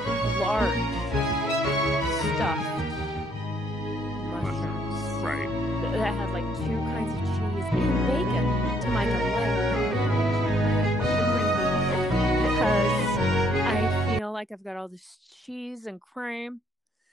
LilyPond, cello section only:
\new Staff \with { instrumentName = "Cello section" } { \time 6/8 \key gis \minor \tempo 4. = 111 cis'8 dis'8 eis'8 dis'8 cis'8 eis'8 | e'2. | dis'4. g'8. r8. | gis,2.~ |
gis,2. | ais,2. | dis,4. fis,4 e'8 | \key b \major dis'8 cis'4 b4 dis'8 |
ais'2~ ais'8 gis'8 | fis'8 e'4 dis'4 gis'8 | dis''2~ dis''8 fis'8 | fis'4 dis''8 cis''4 b'8 |
ais'4 gis'8 fis'4 fis'8 | }